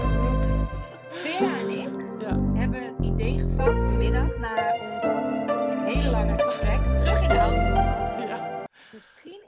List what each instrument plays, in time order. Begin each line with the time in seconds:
Already playing: grand piano C5
0.03 analog synth bass G#1
0.72 analog synth bass G1
1.40 grand piano G3 A#3 C4
2.31 analog synth bass G1
2.99 analog synth bass F1
3.22 analog synth bass F1
3.59 grand piano C5
3.66 analog synth bass A#1, grand piano A#4
4.35 analog synth bass A1
4.57 grand piano F5
5.02 grand piano A3 C4 D4 E5
5.48 grand piano D5
5.95 analog synth bass A1
6.39 grand piano D5
6.63 analog synth bass G1
6.85 analog synth bass C2
7.07 grand piano E5
7.30 analog synth bass F1, grand piano E3 G3 A3 F5
7.75 grand piano G5
7.99 analog synth bass E1